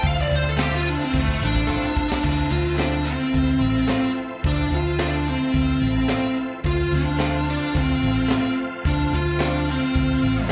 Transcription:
Already playing: F3 A3 C4 E4
0.03 D2 F5, kick, ride
0.21 D5
0.31 D2, ride
0.36 C5
0.49 A4
0.57 A3 C4 F4, snare, ride
0.63 G4
0.75 F4
0.86 D4, ride
1.04 C4
1.14 D2, kick
1.18 A3
1.28 kick
1.42 A1 D4
1.56 kick
1.67 A3 C4 F4, kick
1.97 kick
2.12 snare
2.23 D2 F3 A3 C4 D4 E4, kick, crash
2.51 D2 F4, closed hi-hat
2.77 A3 C4 D4 F4, snare, closed hi-hat
3.05 C4, closed hi-hat
3.34 D2, kick, closed hi-hat
3.61 A1, closed hi-hat
3.88 A3 C4 F4, snare, closed hi-hat
4.17 closed hi-hat
4.44 D2 D4, kick, closed hi-hat
4.71 D2 F4, closed hi-hat
4.99 A3 C4 D4 F4, snare, closed hi-hat
5.26 C4, closed hi-hat
5.54 D2, kick, closed hi-hat
5.81 A1, closed hi-hat
6.08 A3 C4 F4, snare, closed hi-hat
6.37 closed hi-hat
6.64 D2 F3 A3 C4 F4, kick, closed hi-hat
6.92 D2 D4, closed hi-hat
7.19 A3 C4 F4, snare, closed hi-hat
7.47 D4, closed hi-hat
7.75 D2 C4, kick, closed hi-hat
8.03 A1, closed hi-hat
8.28 A3 C4 F4, snare, closed hi-hat
8.58 closed hi-hat
8.85 D2 D4, kick, closed hi-hat
9.12 D2 F4, closed hi-hat
9.39 A3 C4 D4 F4, snare, closed hi-hat
9.68 C4, closed hi-hat
9.95 D2, kick, closed hi-hat
10.23 A1, closed hi-hat

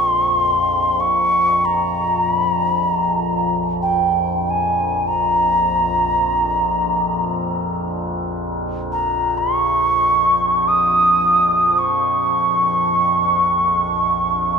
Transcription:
Already playing: A#1 F2 C#6
0.05 C6
0.25 C#6
0.37 C6
1.00 C#6
1.65 A#5
2.32 B5
2.51 A#5
2.71 B5
2.89 A#5
3.82 G5
4.50 G#5
5.07 A#5
8.92 A#5
9.38 C#6
10.68 D#6
11.79 C#6

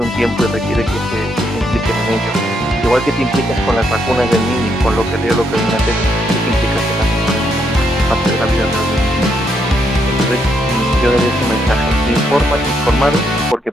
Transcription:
Already playing: G2 E4 E5
0.14 G1 D4
0.38 G1 G3 D4 D5, snare, open hi-hat
0.62 G1 B3
0.75 kick
0.86 G1 G3 B3 B4, kick, open hi-hat
1.11 G1 D4
1.36 G1 B3, snare, open hi-hat
1.43 A4
1.61 A1 G3 D4 D5, kick
1.73 kick
1.84 A#1 A#2 F3 A#3 D4 E4 E5, kick, open hi-hat
2.10 A#1 D4
2.34 G2 F3 F4 F5, snare, open hi-hat
2.59 D2 A#3
2.71 kick
2.83 A#1 F3 F4 F5, kick, open hi-hat
3.09 A#1 D4
3.32 A#1 A#3 G4 G5, snare, open hi-hat
3.56 G2 F3 A#3 D4, kick
3.60 A#2
3.70 kick
3.80 F#1 F#2 C#3 F#3 A#3 C#4 F#4 F#5, kick, open hi-hat
4.08 F#1 C#4
4.32 F#1 F#3, snare, open hi-hat
4.57 F#1 A#3
4.80 F#1 F#3, kick, open hi-hat
5.06 F#1 C#4
5.29 F#1 A#3, snare, open hi-hat
5.53 A#1 F#2 C#3 F#3 A3 A#3 C#4 A4, snare
5.68 snare
5.79 A1 A2 E3 A3 C#4 E4, kick, crash
6.03 A1 A3 C#4 E4, kick, open hi-hat
6.28 A1 E3 A3 C#4 E4, snare, open hi-hat
6.52 A1 A2 E3 A3 C#4 E4 C#5, kick, open hi-hat
6.78 A1 E3 A3 C#4 E4 C#5, open hi-hat
7.00 A1 A3 C#4 E4, kick, open hi-hat
7.25 E1 A2 E3 A3 C#4 E4, snare, open hi-hat
7.50 E1 A3 C#4 E4, open hi-hat
7.74 F1 F3 A3 C4 F4 C5, kick, open hi-hat
7.98 F1 A3 C4 F4, kick, open hi-hat
8.23 F1 F3 A3 C4 F4, snare, open hi-hat
8.49 F1 F3 A3 C4 F4, kick, open hi-hat
8.73 F1 F3 A3 C4 F4 C5, open hi-hat
8.98 F1 A3 C4 F4, kick, open hi-hat
9.22 C2 F3 A3 C4 F4 A4, snare, open hi-hat
9.47 B1 G3 A3 C4 F4 G4, open hi-hat
9.70 C2 C3 E3 G3 C4 E4, kick, open hi-hat
9.95 C2 G3 C4 E4, kick, open hi-hat
10.19 C2 E3 G3 C4 E4, snare, open hi-hat
10.44 C2 C3 E3 G3 C4 E4 C5, kick, open hi-hat
10.69 C2 E3 G3 C4 E4, open hi-hat
10.73 C5
10.93 C2 G3 C4 E4, kick, open hi-hat
11.17 G1 C3 E3 G3 C4 E4, snare, open hi-hat
11.39 C2 C4 E4 B4, open hi-hat
11.44 G3
11.67 D2 D3 A3 D4 F#4 A4, kick, open hi-hat
11.91 D2 A3 D4 F#4, kick, open hi-hat
12.15 D2 D3 A3 D4 F#4, snare, open hi-hat
12.38 D2 D3 A3 D4 F#4, kick, open hi-hat
12.64 D2 D3 A3 D4 F#4, open hi-hat
12.69 A4
12.89 D2 A3 D4 F#4, kick, open hi-hat
13.13 A1 D3 F#3 A3 D4 F#4, snare, open hi-hat
13.37 D2 A3 D4 F#4, open hi-hat
13.41 F#5

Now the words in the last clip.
un tiempo y requiere que se, que se impliquen en ello. Igual que te implicas con las vacunas del niño, con lo que leo, lo que ve en la tele, pues hay que implicarse también con esto, porque es parte de la vida real del niño. Entonces, mm, yo daría ese mensaje. Informa, informaros porque